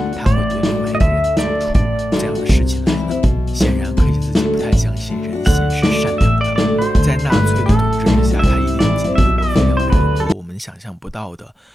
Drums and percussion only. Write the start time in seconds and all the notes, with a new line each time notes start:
0.13 closed hi-hat
0.26 kick, closed hi-hat
0.50 closed hi-hat
0.63 snare, closed hi-hat
0.87 closed hi-hat
1.00 kick, closed hi-hat
1.24 closed hi-hat
1.37 snare, closed hi-hat
1.61 closed hi-hat
1.75 kick, closed hi-hat
1.99 closed hi-hat
2.12 snare, closed hi-hat
2.35 closed hi-hat
2.49 kick, closed hi-hat
2.73 closed hi-hat
2.87 snare, closed hi-hat
3.11 closed hi-hat
3.24 kick, closed hi-hat
3.47 closed hi-hat
3.61 snare, closed hi-hat
3.85 closed hi-hat
3.97 kick, closed hi-hat
4.22 closed hi-hat
4.35 snare, closed hi-hat
4.59 closed hi-hat
4.72 kick, closed hi-hat
4.97 closed hi-hat
5.47 kick, closed hi-hat
5.70 closed hi-hat
5.83 snare, closed hi-hat
6.07 closed hi-hat
6.21 kick, closed hi-hat
6.44 closed hi-hat
6.58 snare, closed hi-hat
6.82 closed hi-hat
6.95 kick, closed hi-hat
7.19 closed hi-hat
7.32 snare, closed hi-hat
7.56 closed hi-hat
7.69 kick, closed hi-hat
7.93 closed hi-hat
8.06 snare, closed hi-hat
8.30 closed hi-hat
8.44 kick, closed hi-hat
8.67 closed hi-hat
8.80 snare, closed hi-hat
9.04 closed hi-hat
9.18 kick, closed hi-hat
9.42 closed hi-hat
9.56 snare, closed hi-hat
9.79 closed hi-hat
9.93 kick, closed hi-hat
10.16 closed hi-hat